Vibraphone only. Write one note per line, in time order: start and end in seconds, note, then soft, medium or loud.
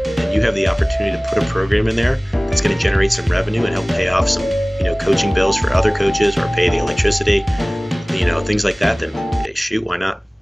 0.07 0.19 A#4 medium
0.19 0.76 D5 medium
0.82 1.39 E5 loud
3.90 4.40 D5 medium
4.40 4.80 C#5 medium
4.83 5.11 E5 medium
5.14 5.45 G5 medium
5.46 5.76 A5 loud
5.76 7.57 G5 medium
9.17 9.45 G5 loud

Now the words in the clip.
and you have the opportunity to put a program in there that's going to generate some revenue and help pay off some, you know, coaching bills for other coaches or pay the electricity, you know, things like that, then yeah, shoot, why not?